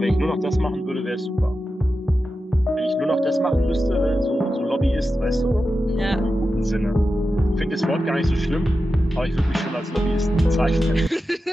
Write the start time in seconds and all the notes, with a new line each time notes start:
Already playing: G3 A3 E4 F#4 G4
0.09 F#3 G#3 D#4 F#4, kick, closed hi-hat
0.53 kick, closed hi-hat
0.98 closed hi-hat
1.38 kick, closed hi-hat
1.67 closed hi-hat
1.80 kick, closed hi-hat
2.08 kick
2.25 closed hi-hat
2.52 kick, closed hi-hat
2.67 D#4 D#5, closed hi-hat
3.09 C#4 C#5, closed hi-hat
3.52 F#1 A3 B3 E4 G#4 B4, kick, closed hi-hat
3.95 C#4 C#5, closed hi-hat
4.40 snare, closed hi-hat
4.81 E1, kick, closed hi-hat
5.10 closed hi-hat
5.23 B3 B4, closed hi-hat
5.51 kick
5.65 A3 A4, closed hi-hat
5.96 snare, closed hi-hat
6.10 F1 G3 A3 E4, snare, closed hi-hat
6.53 D#1, closed hi-hat
6.95 E1 F#3 G#3 D#4 G#4, kick, closed hi-hat
7.37 F#3 F#4, kick, closed hi-hat
7.80 E3 E4, snare, closed hi-hat
8.24 D#1, kick, closed hi-hat
8.53 closed hi-hat
8.66 kick, closed hi-hat
8.94 kick
9.11 closed hi-hat
9.38 kick, snare, closed hi-hat
9.54 snare, closed hi-hat
9.95 F1 G#3 G#4, closed hi-hat
10.34 E3 E4
10.39 F#1 A3, kick, closed hi-hat
10.46 B4
10.82 closed hi-hat